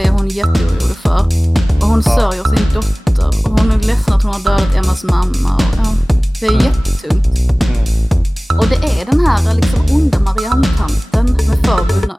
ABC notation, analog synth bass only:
X:1
M:4/4
L:1/16
Q:"Swing 16ths" 1/4=119
K:Emix
V:1 name="Analog synth bass" clef=bass
E,, z2 E,,3 B,,, z2 E,,4 D,,3 | C,, z2 C,,3 G,,, z2 C,, G,,, B,,,3 G,,, z | F,,, z2 F,,,3 C,, z2 F,,,4 E,,,3 | B,,, z2 B,,,3 F,,, z2 B,,,4 A,,,3 |
E,, z2 E,,3 B,,, z2 E,,4 D,,3 | C,, z2 C,,3 G,,, z2 C,,4 G,,, F,, B,,, |]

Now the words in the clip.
är hon jätteorolig för. Och hon Ja. sörjer sin dotter och hon är ledsen att hon har dödat Emmas mamma. Och, ja, det är Mm. jättetungt. Mm. Och det är den här liksom onda Marianne-tanten med förbundna